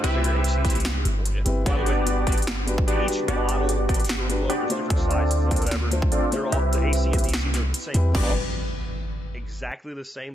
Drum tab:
CC |--------------------------------|--------------------------------|--------------------------------|--------------------------------|
HH |x---x---x---xxxxx---x---x---x---|x---x---x---xxxx----x---x---x---|x---x---x---xxxx----x---x---x---|x---x---x---xxxxx---x---x---x---|
SD |----------------o---------------|----------------o---------------|----------------o---------------|----------------o---------------|
BD |------------o-------------------|o-----------o---------o---------|------------o-------------------|o-----------o---------o---------|

CC |--------------------------------|x-------------------------------|
HH |x---x---x---xxxxx---x---x---x---|--------------------------------|
SD |----------------o---o-----------|--------------------------------|
BD |------------o-------------------|o-------------------------------|